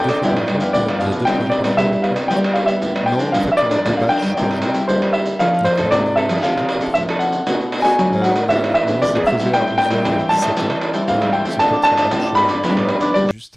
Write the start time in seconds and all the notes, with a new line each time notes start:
Already playing: A2 C4 F4 A4 G5
0.08 D3 A4 C5 D5, pandeiro, tamborim, maracas
0.23 G2 F3 B3 D4 E4 G4 B4 F5, pandeiro, maracas, surdo
0.37 G4 B4 F5, pandeiro, tamborim, maracas
0.48 G2, muted cavaquinho stroke, pandeiro, tamborim
0.60 F3 B3 E4 G4 B4 F5, pandeiro, maracas
0.73 A2 D3 D5, pandeiro, maracas, surdo
0.88 F3 B3 E4 G4 B4 F5, pandeiro, tamborim, maracas
0.98 B2 D4 G4 B4 F5, pandeiro, maracas
1.12 G4 B4 F5, pandeiro, maracas
1.25 C3 G3 B3 E4 G5, pandeiro, tamborim, maracas, surdo
1.40 pandeiro, maracas
1.50 D5, pandeiro, tamborim
1.64 G3 B3 E4, pandeiro, tamborim, maracas
1.77 G2 G3 E5, pandeiro, tamborim, maracas, surdo
1.92 pandeiro, maracas
2.02 G3 B3 E4 F5, pandeiro, tamborim, surdo
2.15 C3, pandeiro, tamborim, maracas
2.28 C3 G3 B3 E4 G5, pandeiro, maracas, surdo
2.44 pandeiro, tamborim, maracas
2.53 F5, pandeiro, tamborim
2.66 G3 B3 E4 E5, pandeiro, maracas
2.81 G2 A2, pandeiro, maracas, surdo
2.94 G3 B3 E4, pandeiro, tamborim, maracas
3.06 G5, pandeiro
3.19 F3 A#3 D4, pandeiro, maracas
3.32 G2 F5, pandeiro, tamborim, maracas, surdo
3.48 E5, pandeiro, maracas
3.57 D5, pandeiro, tamborim
3.70 F3 A#3 D4, pandeiro, tamborim, maracas
3.85 D3, pandeiro, tamborim, maracas, surdo
3.97 F5, pandeiro, maracas
4.09 F3 A#3 D4 G5, pandeiro, tamborim
4.22 G2, pandeiro, tamborim, maracas
4.37 C3 G3 A#3 E4, pandeiro, maracas, surdo
4.51 pandeiro, tamborim, maracas
4.62 pandeiro, tamborim, maracas
4.74 G3 A#3 E4, pandeiro, maracas
4.88 G2 G3 C5, pandeiro, maracas, surdo
5.02 G3 A#3 E4, pandeiro, tamborim, maracas
5.13 E5, pandeiro
5.26 pandeiro, maracas
5.39 F3 C4 E4 A4 F5, pandeiro, tamborim, maracas, surdo
5.54 pandeiro, maracas
5.64 C5, pandeiro, tamborim, maracas
5.77 C4 E4 A4, pandeiro, tamborim, maracas
5.91 C3 D5, pandeiro, tamborim, maracas, surdo
6.06 pandeiro, maracas
6.16 C4 E4 A4 E5, pandeiro, tamborim
6.29 F3, pandeiro, tamborim, maracas
6.42 C3 F3 C4 E4 A4 F5, pandeiro, maracas, surdo
6.57 pandeiro, tamborim, maracas
6.69 pandeiro, tamborim
6.81 C4 E4 A4, pandeiro, maracas
6.94 C3 F3 E5, pandeiro, maracas, surdo
7.09 C4 E4 A4, pandeiro, tamborim, maracas
7.19 F#5, pandeiro, maracas
7.32 pandeiro, maracas
7.47 B2 A3 D4 F#4, pandeiro, tamborim, maracas, surdo
7.60 pandeiro, maracas
7.72 pandeiro, tamborim
7.82 A3 D4 F#4 G#5, pandeiro, tamborim, maracas
7.98 F#2 F#3, pandeiro, tamborim, maracas, surdo
8.12 pandeiro, maracas
8.22 A3 D4 F#4 F#5, pandeiro, tamborim, maracas
8.35 D#3, pandeiro, tamborim, maracas
8.49 E3 B3 D4 G#4 E5, pandeiro, maracas, surdo
8.64 pandeiro, tamborim, maracas
8.68 F5
8.74 E5, pandeiro, tamborim
8.87 B3 D4 G#4, pandeiro, maracas
9.02 E2 B2 D5, pandeiro, maracas, surdo
9.15 B3 D4 G#4, pandeiro, tamborim, maracas
9.27 G#2 E5, pandeiro, maracas
9.39 G3 C4 E4, pandeiro, maracas
9.53 A2 A4 C5 E5 G5, pandeiro, tamborim, maracas, surdo
9.66 C5 E5 G5, pandeiro, maracas
9.78 G5, muted cavaquinho stroke, pandeiro, tamborim
9.90 G3 C4 E4 C5 E5 G5, pandeiro, tamborim, maracas
10.05 E3 A4 C5 E5 G5, pandeiro, tamborim, maracas, surdo
10.18 C5 E5 G5, pandeiro, maracas
10.29 G3 C4 E4 A5, pandeiro, tamborim
10.42 A2 C5 E5 G5, pandeiro, tamborim, maracas
10.56 A2 E3 G3 C4 E4 A4 C5 E5 G5, pandeiro, maracas, surdo
10.70 C5 E5 G5, pandeiro, tamborim, maracas
10.81 muted cavaquinho stroke, pandeiro, tamborim
10.93 G3 C4 E4 C5 E5 G5, pandeiro, maracas
11.08 E3 F5, pandeiro, maracas, surdo
11.21 G3 C4 E4 C5 E5 G5, pandeiro, tamborim, maracas
11.32 A4 C5 E5 G5, pandeiro
11.45 A3 C4 F4 C5 E5 G5, pandeiro, maracas
11.59 D3 F4 A4 C5 D5 A5, pandeiro, tamborim, maracas, surdo
11.73 A4 C5 D5, pandeiro, maracas
11.83 A5, pandeiro, tamborim, maracas
11.97 A3 C4 F4 A4 C5 D5, pandeiro, tamborim, maracas
12.11 A2 F4 A4 C5 D5, pandeiro, tamborim, maracas, surdo
12.25 A4 C5 D5, pandeiro, maracas
12.35 A3 C4 F4 B5, pandeiro, tamborim, maracas
12.49 D3 A4 C5 D5, pandeiro, tamborim, maracas
12.63 G2 F3 B3 D4 F4 G4 B4 D5, pandeiro, maracas, surdo
12.77 G4 B4 D5, pandeiro, tamborim, maracas
12.89 muted cavaquinho stroke, pandeiro, tamborim
13.00 F3 B3 D4 G4 B4 D5, pandeiro, maracas
13.14 D3 G3 D5, pandeiro, maracas, surdo